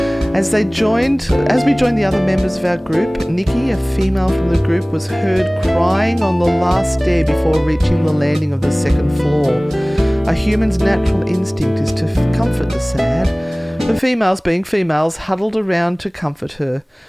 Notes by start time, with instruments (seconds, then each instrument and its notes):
Already playing: upright bass A1, nylon-string guitar A2 G3 C#4 E4 C#5
0.21 upright bass E2, nylon-string guitar E3, kick, cross-stick, closed hi-hat
0.48 closed hi-hat
0.76 nylon-string guitar G3 C#4 E4, closed hi-hat
1.02 kick, closed hi-hat
1.29 upright bass D2, nylon-string guitar D3 C4 F4 A4, kick, cross-stick, closed hi-hat
1.34 nylon-string guitar C5
1.57 nylon-string guitar F5, closed hi-hat
1.84 closed hi-hat
2.11 nylon-string guitar C4 F4 A4 D5, kick, closed hi-hat
2.38 upright bass A1, nylon-string guitar A2, kick, cross-stick, closed hi-hat
2.65 closed hi-hat
2.92 nylon-string guitar C4 F4 A4, closed hi-hat
3.19 kick, cross-stick, closed hi-hat
3.46 upright bass C2, nylon-string guitar C3 G3 A#3 E4, kick, closed hi-hat
3.74 closed hi-hat
4.01 cross-stick, closed hi-hat
4.28 nylon-string guitar G3 A#3 E4, kick, closed hi-hat
4.54 upright bass G2, nylon-string guitar G2, kick, cross-stick, closed hi-hat
4.81 closed hi-hat
5.08 nylon-string guitar G3 A#3 E4, closed hi-hat
5.13 nylon-string guitar F5
5.36 nylon-string guitar D#5, kick, closed hi-hat
5.63 upright bass F2, nylon-string guitar F3 C4 E4 A4, kick, cross-stick, closed hi-hat
5.68 nylon-string guitar E5
5.90 closed hi-hat
5.95 nylon-string guitar G5
6.17 closed hi-hat
6.21 nylon-string guitar A5
6.44 nylon-string guitar C4 E4 A4 F5, kick, closed hi-hat
6.71 upright bass C2, nylon-string guitar C3, kick, cross-stick, closed hi-hat
6.76 nylon-string guitar E5
6.99 nylon-string guitar D5, closed hi-hat
7.26 nylon-string guitar C4 E4 A4, closed hi-hat
7.31 nylon-string guitar C#5
7.53 nylon-string guitar B4, kick, cross-stick, closed hi-hat
7.80 upright bass G2, nylon-string guitar G2 F3 B3 D4, kick, closed hi-hat
8.08 closed hi-hat
8.35 cross-stick, closed hi-hat
8.62 nylon-string guitar F3 B3 D4, kick, closed hi-hat
8.89 upright bass D2, nylon-string guitar D3, kick, cross-stick, closed hi-hat
9.16 nylon-string guitar B4, closed hi-hat
9.44 nylon-string guitar F3 B3 D4, closed hi-hat
9.49 nylon-string guitar A4
9.71 nylon-string guitar G4, kick, closed hi-hat
9.98 upright bass C2, nylon-string guitar C3 G3 A3 E4, kick, cross-stick, closed hi-hat
10.25 closed hi-hat
10.51 closed hi-hat
10.79 nylon-string guitar G3 A3 E4, kick, closed hi-hat
11.06 upright bass G2, nylon-string guitar G2, kick, cross-stick, closed hi-hat
11.34 closed hi-hat
11.61 nylon-string guitar G3 A3 E4, closed hi-hat
11.88 kick, cross-stick, closed hi-hat
12.15 upright bass B1, nylon-string guitar B2 F3 A3 D4, kick, closed hi-hat
12.42 nylon-string guitar B4, closed hi-hat
12.70 nylon-string guitar C#5, cross-stick, closed hi-hat
12.97 nylon-string guitar B3 D4 G#4 E5, kick, closed hi-hat
13.24 upright bass E2, nylon-string guitar E3 D5, kick, cross-stick, closed hi-hat
13.52 closed hi-hat
13.79 nylon-string guitar B3 D4 G#4, snare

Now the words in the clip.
As they joined, as we joined the other members of our group, Nikki, a female from the group, was heard crying on the last stair before reaching the landing of the second floor. A human's natural instinct is to f- comfort the sad. The females, being females, huddled around to comfort her.